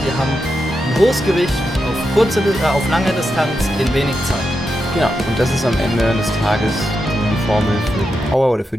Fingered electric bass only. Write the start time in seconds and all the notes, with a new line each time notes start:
0.17 D#2
0.44 D#2
0.97 D2
1.49 B1
1.75 C2
2.04 C2
2.29 F2
2.56 C2
2.82 C2
3.08 A#2
3.60 G2
3.87 F1
4.13 F1
4.40 F1
4.67 F1
5.20 F1
5.73 F1
6.00 G#1
6.26 G#1
6.52 C2
6.80 G#1
7.06 G#1
7.32 A#1
7.86 A#1
8.11 D2